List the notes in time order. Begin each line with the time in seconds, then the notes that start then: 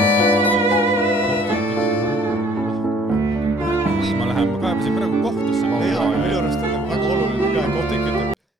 Already playing: G#2 B4 D5
0.19 D4 F4 B4
0.45 D4 F4 B4 B5
0.71 D4 F4 B4 G#5
0.97 D4 F4 B4 E5
1.23 D4 F4 B4
1.49 A2 A4 D5
1.76 D4 F4 A4
2.03 D4 F4 A4
2.30 A2
2.57 C#4 E4 A4
2.84 C#4 E4 A4
3.08 D2 A3
3.35 D4
3.60 F4 A4
3.86 G2 E4 A#4
4.12 D4
4.35 D4 G4 A#4
4.61 A2 C#4 A4
4.87 A3
5.12 D4 G4
5.37 C#4 A4 C#5
5.63 D5 G5
5.88 A4 E5
6.12 D2 D4 F5
6.40 A3
6.63 F4 A4
6.88 C#2 G4 E5
7.15 A#3
7.38 E4 G4
7.63 D2 F4 D5
7.89 A3
8.13 F4 G4